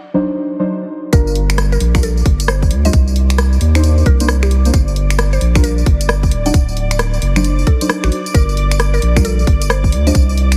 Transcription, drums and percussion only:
1.13 kick, closed hi-hat, tambourine
1.27 tambourine
1.35 open hi-hat
1.50 finger snap, closed hi-hat, tambourine
1.58 cross-stick, closed hi-hat, tambourine
1.72 tambourine
1.80 open hi-hat
1.95 finger snap, kick, tambourine
2.03 closed hi-hat, tambourine
2.17 tambourine
2.26 kick, open hi-hat
2.40 closed hi-hat, tambourine
2.48 cross-stick, tambourine
2.62 kick, tambourine
2.71 open hi-hat
2.85 closed hi-hat, tambourine
2.93 kick, closed hi-hat, tambourine
3.08 tambourine
3.16 open hi-hat
3.30 finger snap, closed hi-hat, tambourine
3.38 cross-stick, closed hi-hat, tambourine
3.53 tambourine
3.61 open hi-hat
3.75 finger snap, tambourine
3.84 closed hi-hat, tambourine
3.98 tambourine
4.06 kick, open hi-hat
4.20 closed hi-hat, tambourine
4.28 cross-stick, tambourine
4.43 finger snap, tambourine
4.51 open hi-hat
4.65 closed hi-hat, tambourine
4.74 kick, closed hi-hat, tambourine
4.88 tambourine
4.96 open hi-hat
5.10 finger snap, closed hi-hat, tambourine
5.19 cross-stick, closed hi-hat, tambourine
5.33 tambourine
5.41 open hi-hat
5.55 finger snap, kick, tambourine
5.64 closed hi-hat, tambourine
5.78 tambourine
5.86 kick, open hi-hat
6.01 closed hi-hat, tambourine
6.09 cross-stick, tambourine
6.23 kick, tambourine
6.31 open hi-hat
6.46 closed hi-hat, tambourine
6.54 kick, closed hi-hat, tambourine
6.69 tambourine
6.77 open hi-hat
6.91 finger snap, closed hi-hat, tambourine
6.99 cross-stick, closed hi-hat, tambourine
7.14 tambourine
7.22 open hi-hat
7.36 finger snap, tambourine
7.44 closed hi-hat, tambourine
7.59 tambourine
7.67 kick, open hi-hat
7.81 closed hi-hat, tambourine
7.89 cross-stick, tambourine
8.04 finger snap, tambourine
8.12 open hi-hat
8.26 closed hi-hat, tambourine
8.34 kick, closed hi-hat, tambourine
8.49 tambourine
8.57 open hi-hat
8.71 finger snap, closed hi-hat, tambourine
8.80 cross-stick, closed hi-hat, tambourine
8.94 tambourine
9.02 open hi-hat
9.16 finger snap, kick, tambourine
9.25 closed hi-hat, tambourine
9.39 tambourine
9.47 kick, open hi-hat
9.62 closed hi-hat, tambourine
9.70 cross-stick, tambourine
9.84 kick, tambourine
9.92 open hi-hat
10.07 closed hi-hat, tambourine
10.15 kick, closed hi-hat, tambourine
10.29 tambourine
10.38 open hi-hat
10.52 finger snap, closed hi-hat, tambourine

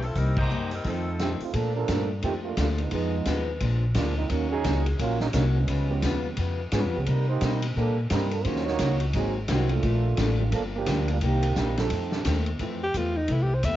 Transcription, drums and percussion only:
0.02 open hi-hat
0.15 kick, open hi-hat
0.36 kick, crash
0.71 open hi-hat
0.84 kick, open hi-hat
1.19 snare, closed hi-hat
1.40 open hi-hat
1.53 kick, ride
1.88 kick, snare, hi-hat pedal, ride
2.22 kick, ride
2.57 kick, snare, hi-hat pedal, ride
2.78 ride
2.91 kick, ride
3.26 kick, snare, hi-hat pedal, ride
3.60 kick, ride
3.95 kick, snare, hi-hat pedal, ride
4.30 kick, ride
4.64 kick, snare, hi-hat pedal, ride
4.86 ride
4.99 kick, ride
5.20 snare
5.33 kick, snare, hi-hat pedal, ride
5.68 kick, ride
6.02 kick, snare, hi-hat pedal, ride
6.37 kick, ride
6.72 kick, snare, hi-hat pedal, ride
7.06 kick, ride
7.41 kick, snare, hi-hat pedal, ride
7.62 ride
7.76 kick
8.10 kick, snare, hi-hat pedal, ride
8.31 ride
8.45 kick, ride
8.56 snare
8.67 snare
8.79 kick, snare, hi-hat pedal, ride
9.00 ride
9.13 kick, ride
9.48 kick, snare, hi-hat pedal, ride
9.69 ride
9.83 kick, ride
10.17 kick, snare, hi-hat pedal, ride
10.52 kick, ride
10.86 kick, snare, hi-hat pedal, ride
11.08 ride
11.21 kick, ride
11.42 ride
11.56 kick, snare, hi-hat pedal
11.77 snare, ride
11.90 kick, ride
12.12 snare
12.25 kick, snare, hi-hat pedal, ride
12.46 ride
12.59 kick, ride
12.94 kick, hi-hat pedal, ride
13.28 kick, ride
13.63 kick, hi-hat pedal, ride

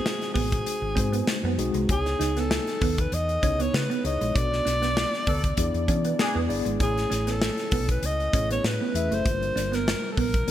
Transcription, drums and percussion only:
0.06 snare
0.21 snare, closed hi-hat
0.35 kick, open hi-hat
0.52 kick, closed hi-hat
0.66 closed hi-hat
0.97 kick, closed hi-hat
1.13 closed hi-hat
1.27 snare
1.59 closed hi-hat
1.74 closed hi-hat
1.89 kick, closed hi-hat
2.06 snare, closed hi-hat
2.21 snare, closed hi-hat
2.37 snare, closed hi-hat
2.51 snare
2.67 snare, closed hi-hat
2.81 kick, open hi-hat
2.98 kick, closed hi-hat
3.12 closed hi-hat
3.29 closed hi-hat
3.43 kick, closed hi-hat
3.60 closed hi-hat
3.74 snare
3.91 closed hi-hat
4.05 closed hi-hat
4.21 closed hi-hat
4.36 kick, closed hi-hat
4.53 snare
4.67 snare, closed hi-hat
4.83 snare, closed hi-hat
4.97 snare
5.14 snare
5.27 kick, open hi-hat
5.44 kick, closed hi-hat
5.57 kick, closed hi-hat
5.74 closed hi-hat
5.88 kick, closed hi-hat
6.05 closed hi-hat
6.19 snare
6.50 open hi-hat
6.66 closed hi-hat
6.80 kick, closed hi-hat
6.98 snare, closed hi-hat
7.11 snare, closed hi-hat
7.27 snare, closed hi-hat
7.42 snare
7.58 snare, closed hi-hat
7.71 kick, open hi-hat
7.89 kick, closed hi-hat
8.03 closed hi-hat
8.20 closed hi-hat
8.33 kick, closed hi-hat
8.51 closed hi-hat
8.64 snare
8.95 closed hi-hat
9.12 closed hi-hat
9.26 kick, closed hi-hat
9.43 closed hi-hat
9.57 snare, closed hi-hat
9.73 snare, closed hi-hat
9.88 snare
10.17 kick, open hi-hat
10.34 kick, closed hi-hat

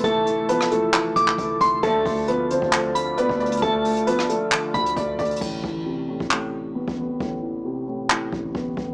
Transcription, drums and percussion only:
0.04 kick, closed hi-hat
0.27 closed hi-hat
0.49 closed hi-hat
0.61 cross-stick
0.71 closed hi-hat
0.94 clap, closed hi-hat
1.16 kick, closed hi-hat
1.28 clap
1.38 kick, closed hi-hat
1.61 kick, closed hi-hat
1.83 kick, closed hi-hat
2.06 kick, open hi-hat
2.28 closed hi-hat
2.50 closed hi-hat
2.62 kick
2.73 clap, closed hi-hat
2.95 closed hi-hat
3.17 closed hi-hat
3.29 kick
3.40 closed hi-hat
3.46 closed hi-hat
3.52 closed hi-hat
3.57 closed hi-hat
3.62 kick, closed hi-hat
3.85 closed hi-hat, open hi-hat
3.96 closed hi-hat
4.07 closed hi-hat
4.19 cross-stick
4.29 closed hi-hat
4.52 clap, closed hi-hat
4.74 kick, closed hi-hat
4.86 closed hi-hat
4.96 kick, closed hi-hat
5.19 kick, closed hi-hat
5.25 closed hi-hat
5.31 closed hi-hat
5.36 closed hi-hat
5.41 kick, crash
5.64 kick
6.20 kick
6.31 clap
6.88 kick
7.20 kick
8.10 clap
8.32 kick
8.55 kick
8.77 kick

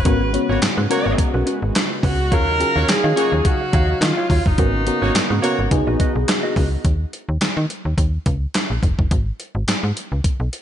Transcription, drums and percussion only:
0.05 kick, closed hi-hat
0.34 closed hi-hat
0.62 snare, clap, closed hi-hat
0.91 closed hi-hat
1.18 kick, closed hi-hat
1.47 closed hi-hat
1.75 snare, clap, closed hi-hat
2.03 kick, open hi-hat
2.32 kick, closed hi-hat
2.61 closed hi-hat
2.88 snare, clap, closed hi-hat
3.17 closed hi-hat
3.45 kick, closed hi-hat
3.73 kick, closed hi-hat
4.02 snare, clap, closed hi-hat
4.30 kick, open hi-hat
4.46 kick
4.58 kick, closed hi-hat
4.87 closed hi-hat
5.15 snare, clap, closed hi-hat
5.44 closed hi-hat
5.71 kick, closed hi-hat
6.00 kick, closed hi-hat
6.28 snare, clap, closed hi-hat
6.56 kick, open hi-hat
6.85 kick, closed hi-hat
7.13 closed hi-hat
7.41 snare, clap, closed hi-hat
7.70 closed hi-hat
7.98 kick, closed hi-hat
8.26 kick, closed hi-hat
8.54 snare, clap, closed hi-hat
8.83 kick, closed hi-hat
8.99 kick
9.11 kick, closed hi-hat
9.40 closed hi-hat
9.68 snare, clap, closed hi-hat
9.97 closed hi-hat
10.24 kick, closed hi-hat
10.53 closed hi-hat

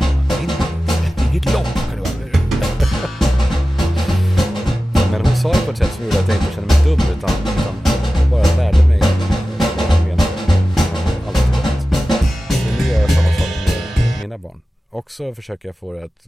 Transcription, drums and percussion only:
0.01 brush sweep, snare
0.30 snare, hi-hat pedal
0.47 snare
0.59 brush sweep, snare
0.88 snare, hi-hat pedal
1.17 brush sweep, snare
1.46 snare, hi-hat pedal
1.64 snare
1.75 brush sweep, snare
2.05 floor tom, hi-hat pedal
2.34 floor tom
2.51 floor tom
2.62 snare, hi-hat pedal
2.80 kick, crash
2.92 brush sweep, snare
3.21 snare, hi-hat pedal
3.38 snare
3.50 brush sweep, snare
3.78 snare, hi-hat pedal
3.96 snare
4.08 brush sweep, snare
4.37 snare, hi-hat pedal
4.54 snare
4.65 brush sweep, snare
4.95 snare, hi-hat pedal
5.24 brush sweep, snare
5.53 snare, hi-hat pedal
5.82 brush sweep, snare
6.11 snare, hi-hat pedal
6.29 snare
6.40 brush sweep, snare
6.69 snare, hi-hat pedal
6.98 brush sweep, snare
7.27 snare, hi-hat pedal
7.45 snare
7.56 brush sweep, snare
7.85 snare, hi-hat pedal
8.03 snare
8.14 brush sweep, snare
8.44 snare, hi-hat pedal
8.73 brush sweep, snare
9.01 snare, hi-hat pedal
9.19 snare
9.31 brush sweep, snare
9.60 snare, hi-hat pedal
9.77 snare
9.89 brush sweep, snare
10.18 snare, hi-hat pedal
10.36 snare
10.48 brush sweep, snare
10.77 snare, hi-hat pedal
10.94 snare
11.06 brush sweep, snare
11.34 snare, hi-hat pedal
11.52 snare
11.63 brush sweep, snare
11.93 snare, hi-hat pedal
12.09 snare
12.21 kick, crash
12.50 hi-hat pedal, ride
12.67 ride
12.79 ride
12.97 kick
13.08 hi-hat pedal, ride
13.26 ride
13.38 ride
13.66 hi-hat pedal, ride
13.96 ride

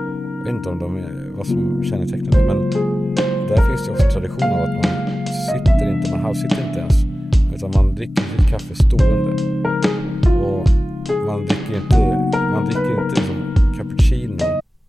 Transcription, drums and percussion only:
2.32 kick, closed hi-hat
2.72 closed hi-hat
3.17 snare, closed hi-hat
3.57 kick, closed hi-hat
3.99 kick, closed hi-hat
4.39 closed hi-hat
4.83 snare, closed hi-hat
5.07 snare
5.26 closed hi-hat
5.66 kick, closed hi-hat
6.05 closed hi-hat
6.50 snare, closed hi-hat
6.90 kick, closed hi-hat
7.33 kick, closed hi-hat
7.73 kick, closed hi-hat
8.16 snare, closed hi-hat
8.39 kick, snare
8.59 closed hi-hat
8.80 kick
8.99 kick, closed hi-hat
9.38 closed hi-hat
9.83 snare, closed hi-hat
10.23 kick, closed hi-hat
10.66 kick, closed hi-hat
11.06 closed hi-hat
11.49 snare, closed hi-hat
11.74 snare
11.91 kick, closed hi-hat
12.33 closed hi-hat
12.71 closed hi-hat
13.15 snare, closed hi-hat
13.56 kick, closed hi-hat
13.99 kick, closed hi-hat
14.39 closed hi-hat

